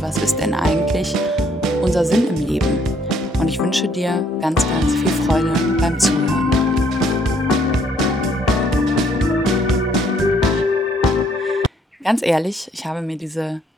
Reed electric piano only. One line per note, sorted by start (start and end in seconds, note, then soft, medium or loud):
0.15 0.47 C4 medium
0.15 0.47 E4 medium
0.15 0.47 G4 medium
0.15 0.47 C5 medium
0.64 0.96 A3 medium
0.64 0.96 D4 medium
0.64 0.96 F#4 medium
0.64 0.96 A4 medium
1.13 1.30 A3 medium
1.13 1.30 D4 medium
1.13 1.30 F#4 medium
1.13 1.30 B4 medium
1.38 1.54 A3 medium
1.38 1.54 D4 medium
1.38 1.54 F#4 medium
1.38 1.55 A4 medium
1.62 1.94 A3 medium
1.62 1.95 D4 medium
1.62 1.95 F#4 medium
1.62 1.95 A4 medium
2.11 2.43 A3 medium
2.11 2.44 D4 medium
2.11 2.44 F#4 medium
2.11 2.44 A4 medium
2.61 2.93 G3 medium
2.61 2.93 C4 medium
2.61 2.93 E4 medium
2.61 2.93 G4 loud
3.10 3.26 G3 medium
3.10 3.26 C4 medium
3.10 3.26 E4 medium
3.10 3.26 G4 medium
3.34 3.50 G3 medium
3.34 3.51 C4 medium
3.34 3.51 E4 medium
3.34 3.51 G4 medium
3.59 3.91 G3 medium
3.59 3.91 C4 medium
3.59 3.91 E4 medium
3.59 3.91 G4 medium
4.08 4.40 G3 medium
4.08 4.40 C4 medium
4.08 4.40 E4 medium
4.08 4.40 G4 medium
4.57 4.88 A3 loud
4.57 4.89 B3 loud
4.57 4.89 D4 loud
4.57 4.89 F#4 loud
5.05 5.37 A3 medium
5.05 5.37 B3 medium
5.05 5.37 D4 medium
5.05 5.38 E4 medium
5.54 5.86 G3 medium
5.54 5.86 B3 medium
5.54 5.86 D4 medium
5.54 5.86 F#4 medium
6.02 6.35 G3 medium
6.02 6.35 B3 medium
6.02 6.35 D4 medium
6.02 6.35 F#4 medium
6.51 6.84 A3 medium
6.51 6.84 C4 medium
6.51 6.84 E4 medium
6.51 6.84 G4 loud
7.01 7.33 A3 medium
7.01 7.33 C4 medium
7.01 7.33 E4 medium
7.01 7.33 G4 loud
7.50 7.82 A3 medium
7.50 7.82 C4 medium
7.50 7.82 D4 medium
7.50 7.82 F#4 loud
7.99 8.30 A3 medium
7.99 8.30 C4 medium
7.99 8.31 D4 medium
7.99 8.31 F#4 loud
8.48 8.79 A3 loud
8.48 8.79 B3 medium
8.48 8.79 D4 loud
8.48 8.79 F#4 loud
8.96 9.28 A3 medium
8.96 9.28 B3 medium
8.96 9.28 D4 medium
8.96 9.28 F#4 medium
9.45 9.77 G3 medium
9.45 9.77 B3 medium
9.45 9.77 D4 medium
9.45 9.77 F#4 medium
9.94 10.26 G3 medium
9.94 10.26 B3 medium
9.94 10.26 D4 medium
9.94 10.26 F#4 medium
10.42 10.59 A3 loud
10.42 10.59 C4 loud
10.42 10.59 E4 loud
10.42 10.59 G4 loud
11.03 11.20 A3 loud
11.03 11.20 C4 loud
11.03 11.20 E4 loud
11.03 11.20 G4 loud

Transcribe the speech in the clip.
Was ist denn eigentlich unser Sinn im Leben? Und ich wünsche dir ganz, ganz viel Freude beim Zuhören. Ganz ehrlich, ich habe mir diese